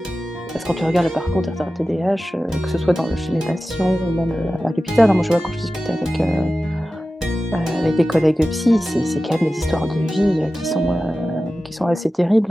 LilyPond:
<<
  \new Staff \with { instrumentName = "Twelve-string acoustic guitar" } { \time 4/4 \key ees \minor \tempo 4 = 100 bes'8. ges'16 aes'8 bes'4. r4 | bes'8. ges'8. aes'8 bes'4. r8 | aes'8. f'8. ges'8 aes'4. r8 | bes'8. ges'8. aes'8 bes'8. ges'8. aes'8 |
bes'8. ges'8. ees'4. r4 | }
  \new Staff \with { instrumentName = "Soft synth lead" } { \time 4/4 \key ees \minor f'8. ees'16 f'8 f'4. r4 | ges'8. ees'8. f'8 ges'4. r8 | ees'8. d'8. ees'8 ees'4. r8 | f'8. ees'8. f'8 f'8. ees'8. f'8 |
ges'8. ees'8. bes4. r4 | }
  \new Staff \with { instrumentName = "Nylon-string guitar" } { \time 4/4 \key ees \minor bes8 f'8 bes8 f'8 bes8 f'8 bes8 f'8 | ees8 bes8 ees8 bes8 ees8 bes8 ees8 bes8 | aes8 ees'8 aes8 ees'8 aes8 ees'8 aes8 ees'8 | bes8 f'8 bes8 f'8 bes8 f'8 bes8 f'8 |
ees8 bes8 ees8 bes8 ees8 bes8 ees8 bes8 | }
  \new Staff \with { instrumentName = "Upright bass" } { \clef bass \time 4/4 \key ees \minor bes,,4 bes,,4 f,2 | ees,4 ees,4 bes,,2 | aes,,4 aes,,4 ees,2 | bes,,4 bes,,4 f,2 |
ees,4 ees,4 bes,,2 | }
>>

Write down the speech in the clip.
parce que quand tu regardes le parcours d'un TDAH, euh, que ce soit dans, chez mes patients ou même euh, à l'hôpital, hein, moi je vois quand je discute avec, euh, avec des collègues psy, c'est quand même des histoires de vie qui, sont, qui sont assez terribles.